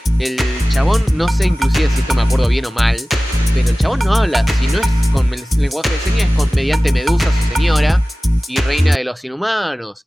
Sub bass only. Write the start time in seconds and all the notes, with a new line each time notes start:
0.05 A1
0.59 A1
1.07 A1
1.62 A1
2.10 A1
2.78 A1
3.32 A1
3.80 A1
4.35 A1
4.83 A1
5.51 A1
6.05 A1
6.53 A1
7.07 A1
7.56 A1
8.24 A1
8.78 E2